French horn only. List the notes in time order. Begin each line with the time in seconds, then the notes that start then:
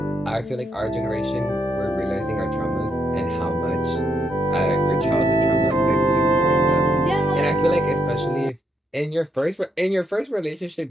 0.03 G3
0.40 A3
0.77 E4
1.49 G4
1.84 F4
2.20 E4
3.60 G4
4.30 G4
4.67 F4
5.03 E4
5.72 E4
6.06 E4
6.39 F4
7.12 D4
7.84 G4
8.20 F4